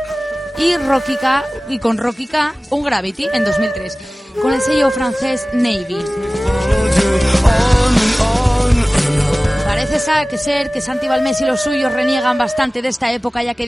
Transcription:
0.07 0.15 D#5 medium
0.14 0.53 D5 loud
0.53 2.01 D5 loud
3.21 3.94 D5 loud
4.35 4.59 G#4 loud
4.59 5.08 C5 loud
5.11 5.87 D5 medium
5.90 6.27 G#4 medium
6.27 6.41 A4 medium
6.41 6.55 A#4 medium
6.55 6.70 B4 medium
6.70 8.36 C5 medium
9.27 9.48 C5 medium
9.48 9.61 C#5 medium
9.61 10.41 D5 medium
10.44 10.51 D#5 medium
10.49 10.91 D5 medium
10.91 11.05 D5 loud
11.05 11.54 D#5 loud
11.52 12.32 D5 loud
12.32 12.46 D5 medium
12.46 12.65 D#5 medium

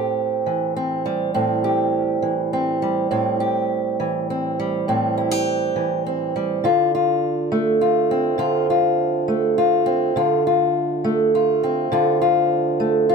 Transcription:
0.00 1.34 A2 medium
0.00 0.76 C4 medium
0.00 1.63 G4 medium
0.46 2.21 E3 medium
0.76 1.34 C4 medium
1.06 2.81 G3 medium
1.34 3.10 A2 medium
1.34 2.53 C4 medium
1.64 3.08 G4 medium
2.22 3.08 E3 medium
2.53 3.11 C4 medium
2.82 4.58 G3 medium
3.11 4.87 A2 medium
3.11 4.30 C4 medium
3.40 5.17 G4 medium
4.00 5.75 E3 medium
4.30 4.88 C4 medium
4.60 6.35 G3 medium
4.88 6.64 A2 medium
4.88 6.06 C4 medium
5.17 5.31 E4 medium
5.31 6.64 G4 soft
5.76 6.61 E3 medium
6.06 6.67 C4 medium
6.36 6.65 G3 medium
6.64 8.37 D3 medium
6.64 6.94 F4 medium
6.95 7.81 F4 medium
7.52 9.28 A3 medium
7.81 8.38 F4 medium
8.11 9.86 C4 medium
8.38 10.15 D3 medium
8.38 8.69 F4 medium
8.70 9.57 F4 medium
9.28 11.04 A3 medium
9.58 10.13 F4 medium
9.86 10.19 C4 medium
10.16 11.90 D3 medium
10.16 10.46 F4 medium
10.47 11.34 F4 medium
11.04 12.79 A3 medium
11.35 11.91 F4 medium
11.63 13.15 C4 medium
11.92 13.15 D3 medium
11.92 12.20 F4 medium
12.21 13.08 F4 medium
12.80 13.15 A3 medium
13.09 13.15 F4 medium

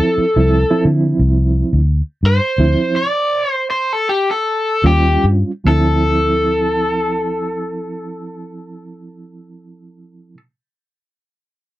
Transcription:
0.00 0.25 F3 medium
0.00 0.26 C4 medium
0.00 0.26 E4 medium
0.00 0.83 A4 loud
0.18 muted fingered electric bass stroke soft
0.36 0.63 C2 medium
0.36 0.63 F3 medium
0.36 0.63 C4 medium
0.36 0.63 E4 medium
0.70 1.79 F3 medium
0.70 1.79 C4 medium
0.70 1.79 E4 loud
0.85 1.12 D3 medium
1.19 1.62 C2 medium
1.73 2.01 D2 medium
2.23 2.39 G2 medium
2.23 3.53 C5 loud
2.58 2.74 D2 medium
2.58 3.03 F3 medium
2.58 3.03 C4 medium
2.58 3.03 E4 medium
2.96 3.53 D5 medium
3.53 3.67 C5 medium
3.70 3.93 C5 medium
3.93 4.07 A4 medium
4.09 4.28 G4 medium
4.31 4.84 A4 medium
4.83 5.16 D#2 medium
4.83 5.50 G3 medium
4.83 5.50 C#4 medium
4.83 5.51 F4 medium
4.83 5.24 G4 medium
5.24 5.42 G2 medium
5.64 10.35 D2 medium
5.64 10.34 F3 medium
5.64 10.36 C4 medium
5.64 10.37 E4 medium
5.64 10.37 A4 medium

